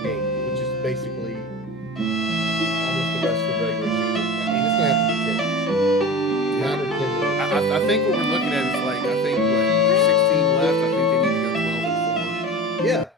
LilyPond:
<<
  \new Staff \with { instrumentName = "Violin" } { \time 3/4 \key d \dorian \tempo 4 = 97 c''2 r4 | e''2 cis''4 | d''8 e''8 f''4 e''8 d''8 | b'8 g'4. a'8 d''8 |
b'8 c''8 d''8 e''8 d''8 b'8 | cis''2 b'8 cis''8 | d''8 e''8 f''8 e''8 d''8 c''8 | }
  \new Staff \with { instrumentName = "Cello" } { \time 3/4 \key d \dorian g'4 f'8 g'8 a'8 c'8 | cis'2 e'4 | f'4 a4. c'8 | d'4. e'16 g'16 f'4 |
g'4 b4. g'8 | e'4 a'2 | g'4 f'4. d'8 | }
  \new Staff \with { instrumentName = "Felt piano" } { \time 3/4 \key d \dorian c''2 r4 | r2. | r2. | r2. |
r2. | r2. | r2. | }
  \new Staff \with { instrumentName = "Felt piano" } { \clef bass \time 3/4 \key d \dorian d,16 g16 <c' f'>16 c8 g16 <c' f'>16 c8 g16 <c' f'>16 c16 | a,8 e8 e'8 e8 e'8 e8 | a,8 f8 d'8 e8 f'8 e8 | g,8 d8 b8 d8 g'8 d8 |
g,8 a8 b8 d8 g'8 d8 | a,8 e8 cis'8 e8 e'8 e8 | a,8 e8 d'8 f8 e''8 e8 | }
>>